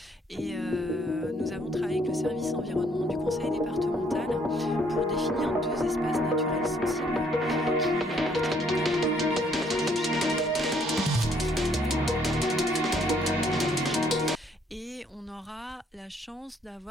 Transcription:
0.38 string section D#3 A#3 F4 F#4, felt piano D#4, kick, closed hi-hat
0.55 closed hi-hat
0.64 closed hi-hat
0.72 felt piano F4, snare, closed hi-hat, open hi-hat
0.81 closed hi-hat
0.89 synth stab D#4 A#4 D#5, felt piano F#4, closed hi-hat
1.06 felt piano D#4, closed hi-hat
1.23 felt piano A#4, kick, closed hi-hat
1.40 felt piano D#4, snare, closed hi-hat
1.48 kick, closed hi-hat
1.57 snare, closed hi-hat
1.65 closed hi-hat
1.74 felt piano F4, kick, closed hi-hat
1.82 closed hi-hat
1.91 felt piano F#4, closed hi-hat
1.99 snare
2.08 felt piano D#4, snare, closed hi-hat
2.16 closed hi-hat
2.25 synth stab D#4 A#4 D#5, felt piano A#4, closed hi-hat
2.42 felt piano D#4, closed hi-hat
2.59 kick, closed hi-hat
2.67 snare
2.75 felt piano F4, snare, closed hi-hat
2.84 kick, closed hi-hat
2.92 felt piano F#4, closed hi-hat
3.01 snare, closed hi-hat
3.09 felt piano D#4, string section G#4, kick, closed hi-hat
3.18 closed hi-hat
3.26 felt piano A#4, closed hi-hat
3.35 closed hi-hat
3.43 felt piano D#4, snare, closed hi-hat, open hi-hat
3.52 closed hi-hat
3.60 synth stab D#4 A#4 D#5, closed hi-hat
3.77 felt piano F4, closed hi-hat
3.94 felt piano F#4, kick, closed hi-hat
4.11 felt piano D#4, snare, closed hi-hat
4.19 kick, closed hi-hat
4.28 felt piano A#4, snare, closed hi-hat
4.36 closed hi-hat
4.45 felt piano D#4, kick, closed hi-hat
4.53 closed hi-hat
4.62 closed hi-hat
4.79 felt piano F4, snare, closed hi-hat
4.87 closed hi-hat
4.96 synth stab D#4 A#4 D#5, felt piano F#4, closed hi-hat
5.13 felt piano D#4, closed hi-hat
5.30 felt piano A#4, kick, snare, closed hi-hat, open hi-hat
5.34 snare, open hi-hat
5.38 synth stab D#4 A#4 D#5, snare, closed hi-hat, open hi-hat
5.42 snare, open hi-hat
5.47 felt piano F#4, snare, closed hi-hat
5.55 synth stab D#4 A#4 D#5, kick, closed hi-hat
5.64 closed hi-hat
5.72 snare, closed hi-hat
5.81 felt piano F4, string section F#4, kick, closed hi-hat
5.89 closed hi-hat
5.97 closed hi-hat
6.06 closed hi-hat
6.14 felt piano D#4, snare, closed hi-hat, open hi-hat
6.23 closed hi-hat
6.31 synth stab D#4 A#4 D#5, felt piano A#4, closed hi-hat
6.48 felt piano D#4, closed hi-hat
6.65 felt piano F#4, kick, closed hi-hat
6.82 felt piano F4, snare, closed hi-hat
6.91 kick, closed hi-hat
6.99 snare, closed hi-hat
7.08 closed hi-hat
7.16 felt piano D#4, kick, closed hi-hat
7.24 closed hi-hat
7.33 felt piano A#4, closed hi-hat
7.42 snare
7.50 felt piano D#4, snare, closed hi-hat
7.58 closed hi-hat
7.67 synth stab D#4 A#4 D#5, felt piano F#4, closed hi-hat
7.84 felt piano F4, closed hi-hat
8.01 kick, closed hi-hat
8.09 snare
8.18 felt piano D#4, snare, closed hi-hat
8.26 kick, closed hi-hat
8.35 felt piano A#4, closed hi-hat
8.43 snare, closed hi-hat
8.52 felt piano D#4, string section A#4, kick, closed hi-hat
8.60 closed hi-hat
8.69 felt piano F#4, closed hi-hat
8.77 closed hi-hat
8.86 felt piano F4, snare, closed hi-hat, open hi-hat
8.94 closed hi-hat
9.02 synth stab D#4 A#4 D#5, closed hi-hat
9.19 felt piano D#4, closed hi-hat
9.36 felt piano A#4, kick, closed hi-hat
9.53 felt piano D#4, snare, closed hi-hat
9.62 kick, closed hi-hat
9.70 felt piano F#4, snare, closed hi-hat
9.79 closed hi-hat
9.87 felt piano F4, kick, closed hi-hat
9.96 closed hi-hat
10.04 closed hi-hat
10.13 snare
10.21 felt piano D#4, snare, closed hi-hat
10.30 closed hi-hat
10.38 synth stab D#4 A#4 D#5, felt piano A#4, snare, closed hi-hat, open hi-hat
10.55 felt piano D#4, snare, closed hi-hat, open hi-hat, reverse cymbal
10.59 snare, open hi-hat
10.64 snare, open hi-hat
10.72 felt piano D#4, kick, snare, closed hi-hat
10.81 closed hi-hat
10.89 felt piano D#4, closed hi-hat
10.97 snare, closed hi-hat, high tom
11.06 closed hi-hat, mid tom
11.14 closed hi-hat, mid tom
11.23 detuned saw bass D#1, string section D#3 A#3 F4 F#4, felt piano D#4, closed hi-hat
11.32 closed hi-hat
11.40 felt piano F#4, closed hi-hat
11.48 closed hi-hat
11.57 felt piano F4, snare, closed hi-hat, open hi-hat
11.65 closed hi-hat
11.74 detuned saw bass C#2, synth stab D#4 A#4 D#5, closed hi-hat
11.91 felt piano D#4, closed hi-hat
12.08 detuned saw bass D#1, felt piano A#4, closed hi-hat
12.25 felt piano D#4, snare, closed hi-hat
12.33 closed hi-hat
12.42 felt piano F#4, snare, closed hi-hat
12.50 closed hi-hat
12.59 felt piano F4, closed hi-hat
12.67 closed hi-hat
12.75 closed hi-hat
12.84 snare
12.92 detuned saw bass F#1, felt piano D#4, snare, closed hi-hat
13.01 closed hi-hat
13.09 synth stab D#4 A#4 D#5, felt piano A#4, closed hi-hat
13.26 felt piano D#4, closed hi-hat
13.43 felt piano F#4, closed hi-hat
13.52 snare
13.60 felt piano F4, snare, closed hi-hat
13.69 closed hi-hat
13.77 closed hi-hat
13.86 snare, closed hi-hat
13.94 detuned saw bass D#1, felt piano D#4, closed hi-hat
14.03 closed hi-hat
14.11 felt piano A#4, closed hi-hat, tambourine
14.19 closed hi-hat
14.28 felt piano D#4, snare, closed hi-hat, open hi-hat

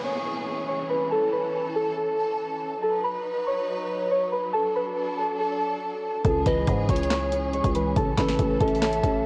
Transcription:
Already playing: string section E3 C#4 G#4, downlifter
0.04 synth keys C#5 C#6
0.68 synth keys C#5 C#6
0.89 synth keys B4 B5
1.10 string section A4, synth keys A4 A5
1.32 synth keys B4 B5
1.75 synth keys A4 A5
1.96 synth keys A4 A5
2.82 string section F#3 D#4 B4, synth keys A4 A5
3.04 synth keys B4 B5
3.47 synth keys C#5 C#6
4.11 synth keys C#5 C#6
4.32 synth keys B4 B5
4.53 string section D4 A4, synth keys A4 A5
4.75 synth keys B4 B5
5.18 synth keys A4 A5
5.39 synth keys A4 A5
6.25 808-style bass C#2, grand piano C#3, string section E3 C#4 G#4, synth keys A4 A5, kick, closed hi-hat
6.46 808-style bass C#2, grand piano E3, synth keys B4 B5, pan flute D#5, kick, closed hi-hat
6.67 808-style bass G#2, grand piano G#3, kick, closed hi-hat
6.89 808-style bass C#2, grand piano C#4, pan flute C#5, synth keys C#5 C#6, kick, closed hi-hat
6.96 closed hi-hat
7.03 closed hi-hat
7.11 grand piano C#5, snare, clap, closed hi-hat
7.32 grand piano C#4, closed hi-hat
7.53 grand piano G#3, synth keys C#5 C#6, closed hi-hat
7.64 808-style bass C#2, kick, closed hi-hat
7.75 grand piano E3, synth keys B4 B5, closed hi-hat
7.96 808-style bass A1, grand piano C#3, string section E3 A4, synth keys A4 A5, kick, closed hi-hat
8.18 808-style bass A1, grand piano E3, pan flute A4, synth keys B4 B5, kick, snare, clap, closed hi-hat
8.28 snare
8.39 808-style bass A1, grand piano A3, kick, closed hi-hat
8.60 808-style bass A1, grand piano C#4, synth keys A4 A5, pan flute E5, kick, closed hi-hat
8.68 closed hi-hat
8.75 closed hi-hat
8.82 synth keys A4 A5, grand piano C#5, snare, clap, closed hi-hat
8.93 closed hi-hat
9.03 808-style bass A1, grand piano C#4, kick, closed hi-hat

